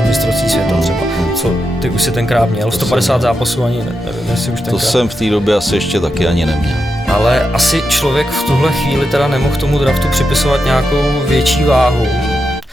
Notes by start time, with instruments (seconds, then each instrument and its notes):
Already playing: pedal steel guitar C5 E5, fiddle E5
0.04 upright bass G1, steel-string acoustic guitar C3 G3 C4 E4 G4
0.50 steel-string acoustic guitar G3 C4 E4 G4, fiddle D4
0.68 fiddle G4
0.84 fiddle A4
0.97 steel-string acoustic guitar G3 C4 E4 G4, fiddle G4
1.28 steel-string acoustic guitar C4 E4 G4
1.44 upright bass F1, steel-string acoustic guitar F2 C3 F3 A3 C4 F4
1.90 upright bass G1, steel-string acoustic guitar F3 A3 C4 F4
2.38 upright bass A1, steel-string acoustic guitar F3 A3 C4 F4
2.69 steel-string acoustic guitar F3 A3 C4 F4
2.86 upright bass A#1, steel-string acoustic guitar A#2 F3 A#3 D4 F4
3.32 steel-string acoustic guitar F3 A#3 D4 F4
3.79 steel-string acoustic guitar F3 A#3 D4 F4
4.27 upright bass F1, steel-string acoustic guitar A#2 F3 A#3 D4 F4
4.73 steel-string acoustic guitar F3 A#3 D4 F4
5.20 steel-string acoustic guitar F3 A#3 D4 F4
5.67 upright bass F1, steel-string acoustic guitar F2 C3 F3 A3 C4 F4
6.14 upright bass G1, steel-string acoustic guitar F3 A3 C4 F4
6.44 steel-string acoustic guitar F3 A3 C4 F4, fiddle G5
6.60 upright bass A1, steel-string acoustic guitar F3 A3 C4 F4, fiddle G5
7.07 upright bass A#1, steel-string acoustic guitar A#2 F3 A#3 D4 F4, pedal steel guitar C5 E5, fiddle F5
7.29 pedal steel guitar D5 F5
7.39 fiddle E5
7.54 steel-string acoustic guitar F3 A#3 D4 F4, fiddle D5
7.84 steel-string acoustic guitar A#3 D4 F4
8.00 steel-string acoustic guitar F3 A#3 D4 F4, fiddle A#4
8.31 steel-string acoustic guitar A#3 D4 F4, fiddle A#4
8.47 upright bass F1, steel-string acoustic guitar A#2 F3 A#3 D4 F4
8.94 upright bass A1, steel-string acoustic guitar F3 A#3 D4 F4, fiddle A4
9.40 upright bass G1, steel-string acoustic guitar F3 A#3 D4 F4
9.86 upright bass F1, steel-string acoustic guitar F2 C3 F3 A3 D4 F4, fiddle C5, pedal steel guitar D5 F5
10.13 pedal steel guitar C5
10.33 steel-string acoustic guitar F3 A3 D4 F4, fiddle D5
10.64 steel-string acoustic guitar F3 A3 D4 F4
10.80 steel-string acoustic guitar F3 A3 D4 F4, fiddle D5
11.26 upright bass C2, steel-string acoustic guitar F2 C3 F3 A3 D4 F4, fiddle F5
11.73 steel-string acoustic guitar F3 A3 D4 F4
12.04 fiddle G5
12.20 steel-string acoustic guitar F3 A3 D4 F4, fiddle G5